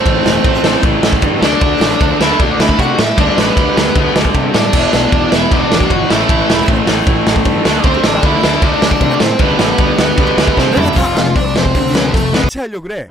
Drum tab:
CC |----------------|----------------|----------------|x---------------|
RD |x---x---x---x---|x---x---x---x---|x---x---x---x---|----x---x---x---|
HH |----------------|----------------|----------------|----------------|
SD |--o---o---o---o-|--o---o---o---o-|--o---o---o---o-|--o---o---o---o-|
FT |----------------|----------------|----------------|----------------|
BD |o---o---o--oo---|o---o---o--oo---|o---o---o--oo---|o---o---o--oo---|

CC |----------------|----------------|----------------|----------------|
RD |x---x---x---x---|x---x---x---x---|x---x---x-------|----------------|
HH |----------------|----------------|----------------|o---o---o---o---|
SD |--o---o---o---o-|--o---o---o---o-|--o---o---o-o---|--o---o---o---o-|
FT |----------------|----------------|--------------o-|----------------|
BD |o---o---o--oo---|o---o---o--oo---|o---o---o--oo---|o---o--oo---o--o|